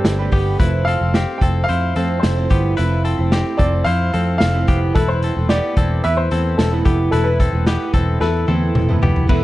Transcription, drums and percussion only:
0.05 snare loud
0.05 closed hi-hat medium
0.31 kick medium
0.31 open hi-hat medium
0.60 kick loud
0.60 closed hi-hat medium
0.87 closed hi-hat medium
1.14 snare medium
1.14 closed hi-hat medium
1.41 kick medium
1.41 closed hi-hat medium
1.68 closed hi-hat medium
1.96 closed hi-hat medium
2.23 snare medium
2.23 closed hi-hat medium
2.50 kick medium
2.50 closed hi-hat medium
2.78 closed hi-hat medium
3.05 closed hi-hat medium
3.32 snare loud
3.32 closed hi-hat medium
3.59 kick medium
3.59 closed hi-hat medium
3.86 closed hi-hat medium
4.14 closed hi-hat medium
4.40 snare loud
4.40 closed hi-hat medium
4.68 kick medium
4.68 closed hi-hat medium
4.95 kick loud
4.95 closed hi-hat medium
5.22 closed hi-hat medium
5.49 snare loud
5.49 closed hi-hat medium
5.77 kick medium
5.77 closed hi-hat medium
6.04 closed hi-hat medium
6.31 closed hi-hat medium
6.59 snare loud
6.59 closed hi-hat medium
6.85 kick loud
6.85 closed hi-hat medium
7.13 closed hi-hat medium
7.40 kick medium
7.40 closed hi-hat medium
7.67 snare medium
7.67 closed hi-hat medium
7.94 kick medium
7.94 closed hi-hat medium
8.21 snare soft
8.48 high tom medium
8.75 mid tom medium
8.89 mid tom medium
9.03 floor tom loud
9.16 floor tom medium
9.29 kick loud
9.29 crash medium

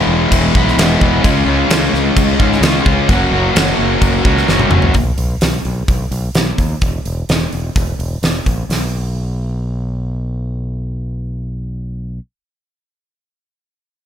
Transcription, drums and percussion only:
0.32 kick medium
0.32 crash medium
0.55 kick loud
0.68 snare soft
0.79 snare loud
0.79 crash medium
1.01 kick medium
1.24 kick medium
1.24 crash medium
1.70 snare loud
1.70 crash medium
1.94 snare soft
2.17 kick loud
2.17 crash medium
2.40 kick loud
2.52 snare soft
2.63 snare loud
2.63 crash medium
2.86 kick loud
3.09 kick loud
3.09 crash medium
3.56 snare loud
3.56 crash medium
4.02 kick loud
4.02 crash medium
4.25 kick medium
4.37 snare soft
4.48 snare medium
4.59 high tom medium
4.71 mid tom loud
4.82 floor tom medium
4.94 kick medium
4.94 open hi-hat medium
5.18 open hi-hat medium
5.41 snare loud
5.41 open hi-hat medium
5.65 open hi-hat soft
5.88 kick loud
5.88 open hi-hat medium
6.12 open hi-hat medium
6.35 snare loud
6.35 open hi-hat medium
6.58 kick medium
6.58 open hi-hat soft
6.81 kick medium
6.81 open hi-hat soft
7.05 open hi-hat soft
7.29 snare loud
7.29 open hi-hat medium
7.53 open hi-hat soft
7.76 kick loud
7.76 open hi-hat medium
8.00 open hi-hat soft
8.23 snare medium
8.23 open hi-hat medium
8.46 kick medium
8.46 open hi-hat soft
8.70 snare medium
8.70 open hi-hat medium

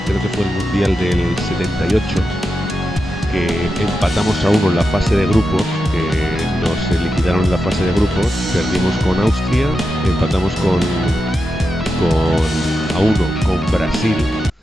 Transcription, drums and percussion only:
0.07 kick medium
0.07 ride medium
0.21 snare soft
0.33 snare loud
0.33 ride medium
0.60 ride medium
0.85 kick loud
0.85 ride medium
0.99 snare soft
1.12 kick medium
1.12 ride medium
1.38 snare loud
1.38 ride medium
1.64 ride medium
1.90 kick loud
1.90 ride loud
2.17 kick medium
2.17 ride medium
2.30 snare soft
2.43 snare loud
2.43 ride medium
2.70 ride medium
2.96 kick loud
2.96 ride medium
3.23 kick medium
3.23 ride medium
3.49 snare loud
3.49 ride medium
3.76 snare medium
3.76 ride medium
3.88 snare medium
4.01 kick loud
4.01 open hi-hat medium
4.01 crash loud
4.29 open hi-hat medium
4.54 snare loud
4.54 open hi-hat medium
4.81 kick medium
4.81 open hi-hat medium
5.06 kick loud
5.06 open hi-hat medium
5.33 kick medium
5.33 open hi-hat medium
5.59 snare loud
5.59 open hi-hat medium
5.86 kick medium
5.86 open hi-hat medium
6.00 snare soft
6.12 kick loud
6.12 open hi-hat loud
6.39 open hi-hat medium
6.66 snare loud
6.66 open hi-hat medium
6.92 kick medium
6.92 open hi-hat medium
7.18 kick loud
7.18 open hi-hat medium
7.44 kick loud
7.44 open hi-hat medium
7.72 snare loud
7.72 open hi-hat medium
7.97 kick medium
7.97 open hi-hat medium
8.11 snare soft
8.23 kick loud
8.23 crash loud
8.49 open hi-hat medium
8.75 snare loud
8.75 open hi-hat medium
9.01 kick medium
9.01 open hi-hat medium
9.27 kick loud
9.27 open hi-hat medium
9.53 kick medium
9.53 open hi-hat medium
9.79 snare loud
9.79 open hi-hat medium
10.05 kick medium
10.05 open hi-hat medium
10.19 snare soft
10.31 kick loud
10.31 open hi-hat loud
10.56 open hi-hat medium
10.82 snare loud
10.82 open hi-hat medium
11.08 kick medium
11.08 open hi-hat medium
11.34 kick loud
11.34 open hi-hat loud
11.60 kick medium
11.60 open hi-hat medium
11.86 snare loud
11.86 open hi-hat medium
12.11 kick medium
12.11 open hi-hat medium
12.26 snare soft
12.38 kick loud
12.38 crash loud
12.64 open hi-hat medium
12.90 snare loud
12.90 open hi-hat medium
13.16 kick medium
13.16 open hi-hat medium
13.42 kick loud
13.42 open hi-hat medium
13.68 kick medium
13.68 open hi-hat medium
13.94 snare loud
13.94 open hi-hat medium
14.19 kick medium
14.19 open hi-hat medium
14.32 snare soft
14.45 kick loud
14.45 open hi-hat medium

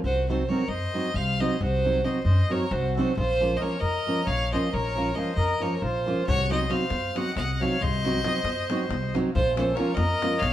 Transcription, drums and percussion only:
6.28 davul low medium
6.40 davul high soft
6.51 davul high medium
6.71 davul high medium
6.90 davul high medium
7.16 davul high medium
7.37 davul high medium
7.49 davul high soft
7.63 davul high soft
7.82 davul low medium
7.94 davul high soft
8.05 davul high medium
8.24 davul high medium
8.45 davul high medium
8.70 davul high medium
8.91 davul high medium
9.03 davul high soft
9.15 davul high medium
9.35 davul low medium
9.47 davul high soft
9.57 davul high medium
9.77 davul high medium
9.97 davul high medium
10.22 davul high medium
10.43 davul high medium

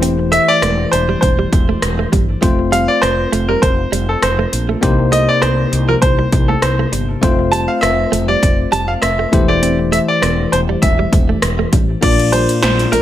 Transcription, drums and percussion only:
0.03 closed hi-hat medium
0.33 closed hi-hat medium
0.62 cross-stick loud
0.62 closed hi-hat medium
0.93 closed hi-hat medium
1.23 kick medium
1.23 closed hi-hat medium
1.53 kick medium
1.53 closed hi-hat medium
1.82 cross-stick loud
1.82 closed hi-hat medium
2.13 kick medium
2.13 closed hi-hat medium
2.43 kick loud
2.43 closed hi-hat medium
2.73 closed hi-hat medium
3.03 cross-stick loud
3.03 closed hi-hat medium
3.33 closed hi-hat medium
3.63 kick medium
3.63 closed hi-hat medium
3.93 closed hi-hat medium
4.22 cross-stick loud
4.22 closed hi-hat medium
4.53 closed hi-hat medium
4.83 kick loud
4.83 closed hi-hat medium
5.13 closed hi-hat medium
5.42 cross-stick loud
5.42 closed hi-hat medium
5.73 closed hi-hat medium
6.02 kick medium
6.02 closed hi-hat medium
6.32 kick loud
6.32 closed hi-hat medium
6.62 cross-stick loud
6.62 closed hi-hat medium
6.93 closed hi-hat medium
7.23 kick loud
7.23 closed hi-hat medium
7.53 closed hi-hat medium
7.83 cross-stick loud
7.83 closed hi-hat medium
8.13 closed hi-hat medium
8.43 kick medium
8.43 closed hi-hat medium
8.73 closed hi-hat medium
9.02 cross-stick loud
9.02 closed hi-hat medium
9.33 kick loud
9.33 closed hi-hat medium
9.63 closed hi-hat medium
9.93 closed hi-hat medium
10.23 cross-stick loud
10.23 closed hi-hat medium
10.53 closed hi-hat medium
10.83 kick medium
10.83 closed hi-hat medium
11.13 kick medium
11.13 closed hi-hat medium
11.42 cross-stick loud
11.42 closed hi-hat medium
11.73 kick medium
11.73 closed hi-hat medium
12.03 kick loud
12.03 closed hi-hat medium
12.03 crash medium
12.19 closed hi-hat soft
12.33 closed hi-hat medium
12.49 closed hi-hat medium
12.63 snare loud
12.63 closed hi-hat medium
12.79 closed hi-hat medium
12.93 closed hi-hat medium

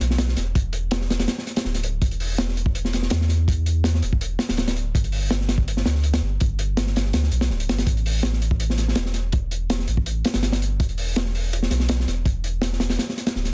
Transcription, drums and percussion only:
0.01 closed hi-hat medium
0.10 snare soft
0.18 snare loud
0.18 closed hi-hat medium
0.28 snare medium
0.37 snare soft
0.37 closed hi-hat medium
0.55 kick loud
0.55 closed hi-hat loud
0.73 closed hi-hat medium
0.91 snare loud
0.91 closed hi-hat medium
1.01 snare medium
1.10 snare loud
1.10 closed hi-hat medium
1.19 snare loud
1.19 closed hi-hat medium
1.28 snare loud
1.28 closed hi-hat medium
1.38 snare medium
1.47 snare soft
1.47 closed hi-hat medium
1.56 snare loud
1.56 closed hi-hat medium
1.65 snare medium
1.74 snare soft
1.74 closed hi-hat medium
1.83 closed hi-hat medium
2.02 kick loud
2.02 closed hi-hat medium
2.11 closed hi-hat soft
2.20 open hi-hat medium
2.38 snare loud
2.38 closed hi-hat medium
2.48 snare soft
2.57 closed hi-hat medium
2.66 kick loud
2.75 closed hi-hat medium
2.85 snare soft
2.93 snare soft
2.93 closed hi-hat medium
3.02 snare soft
3.10 snare loud
3.10 closed hi-hat medium
3.21 snare medium
3.29 snare soft
3.29 closed hi-hat medium
3.48 kick loud
3.48 closed hi-hat medium
3.66 closed hi-hat medium
3.84 snare loud
3.84 closed hi-hat medium
3.94 snare medium
4.02 closed hi-hat medium
4.13 kick loud
4.21 closed hi-hat medium
4.39 snare loud
4.39 closed hi-hat medium
4.49 snare loud
4.49 closed hi-hat medium
4.57 snare loud
4.57 closed hi-hat medium
4.68 snare loud
4.68 closed hi-hat medium
4.76 closed hi-hat medium
4.95 kick loud
4.95 closed hi-hat loud
5.04 closed hi-hat soft
5.12 open hi-hat medium
5.31 snare loud
5.31 closed hi-hat medium
5.40 snare soft
5.49 snare medium
5.49 closed hi-hat medium
5.58 kick loud
5.68 closed hi-hat medium
5.77 snare soft
5.86 snare loud
5.86 closed hi-hat medium
5.95 snare soft
6.03 closed hi-hat medium
6.13 snare loud
6.13 closed hi-hat medium
6.40 kick loud
6.40 closed hi-hat medium
6.59 closed hi-hat medium
6.77 snare loud
6.77 closed hi-hat medium
6.87 snare medium
6.96 snare loud
6.96 closed hi-hat medium
7.05 snare soft
7.13 snare loud
7.13 closed hi-hat medium
7.23 snare soft
7.32 closed hi-hat medium
7.41 snare loud
7.41 closed hi-hat medium
7.50 snare soft
7.60 closed hi-hat medium
7.69 snare loud
7.69 closed hi-hat medium
7.78 snare loud
7.78 closed hi-hat medium
7.87 kick loud
7.87 closed hi-hat loud
7.97 closed hi-hat soft
8.06 open hi-hat medium
8.23 snare loud
8.23 closed hi-hat medium
8.33 snare soft
8.42 closed hi-hat medium
8.51 kick medium
8.60 closed hi-hat loud
8.70 snare soft
8.78 snare soft
8.78 closed hi-hat medium
8.88 snare soft
8.95 snare loud
8.95 closed hi-hat loud
9.05 snare medium
9.14 snare soft
9.14 closed hi-hat medium
9.32 kick loud
9.32 closed hi-hat medium
9.51 closed hi-hat medium
9.70 snare loud
9.70 closed hi-hat medium
9.79 snare medium
9.88 closed hi-hat medium
9.97 kick loud
10.06 closed hi-hat medium
10.25 snare loud
10.25 closed hi-hat medium
10.34 snare loud
10.34 closed hi-hat medium
10.43 snare loud
10.43 closed hi-hat medium
10.52 snare loud
10.52 closed hi-hat medium
10.62 closed hi-hat medium
10.80 kick loud
10.80 closed hi-hat medium
10.89 closed hi-hat soft
10.98 open hi-hat medium
11.16 snare loud
11.16 closed hi-hat medium
11.26 snare soft
11.35 open hi-hat medium
11.53 closed hi-hat medium
11.63 snare soft
11.71 snare soft
11.71 closed hi-hat medium
11.80 snare soft
11.89 snare loud
11.89 closed hi-hat medium
12.00 snare medium
12.08 snare soft
12.08 closed hi-hat medium
12.25 kick loud
12.25 closed hi-hat medium
12.44 closed hi-hat medium
12.62 snare loud
12.62 closed hi-hat loud
12.73 snare medium
12.80 snare loud
12.80 closed hi-hat medium
12.90 snare loud
12.90 closed hi-hat medium
12.99 snare loud
12.99 closed hi-hat medium
13.09 snare medium
13.17 snare soft
13.17 closed hi-hat medium
13.27 snare loud
13.27 closed hi-hat medium
13.36 snare medium
13.45 snare soft
13.45 closed hi-hat medium

